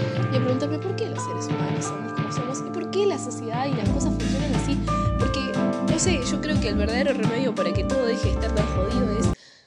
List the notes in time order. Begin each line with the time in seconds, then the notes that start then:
Already playing: A2 F3 A3 D4 F4 A4 C5 F5
0.00 snare, closed hi-hat
0.15 snare, closed hi-hat
0.19 G4
0.33 snare, closed hi-hat
0.48 closed hi-hat
0.82 closed hi-hat
1.15 B4, closed hi-hat
1.49 A4, snare, closed hi-hat
1.58 snare, closed hi-hat
1.68 snare, closed hi-hat
1.75 snare, closed hi-hat
1.83 G4, closed hi-hat
2.17 snare, closed hi-hat
2.35 snare, closed hi-hat
3.53 snare
3.72 snare
3.83 A1 G3 B3 A4 G5 C6, kick, closed hi-hat
3.88 C4 E4
4.20 open hi-hat
4.39 snare
4.53 A4, snare, closed hi-hat
4.72 closed hi-hat
4.87 D5, snare, closed hi-hat
5.05 kick
5.20 C5, kick, closed hi-hat
5.50 G3 B3, closed hi-hat
5.55 C4 E4 A4, snare
5.73 closed hi-hat
5.88 E1 A4, snare, closed hi-hat
6.06 kick
6.22 closed hi-hat
6.51 G3 A3, kick
6.56 C4, closed hi-hat
6.60 D4
6.75 D2
6.89 closed hi-hat
7.08 closed hi-hat
7.23 A4, snare, closed hi-hat
7.57 D5, closed hi-hat
7.75 kick
7.90 C5, closed hi-hat
8.23 C2, kick, closed hi-hat
8.36 A4
8.42 closed hi-hat
8.57 G4, snare, closed hi-hat
8.76 kick
8.90 A1 G3 B3 C4 G4, closed hi-hat
9.20 F3 A3, kick, closed hi-hat
9.25 A1 D4 F4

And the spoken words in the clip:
y a preguntarme por qué los seres humanos somos como somos y por qué la sociedad y las cosas funcionan así, porque, no sé, yo creo que el verdadero remedio para que todo deje de estar tan jodido es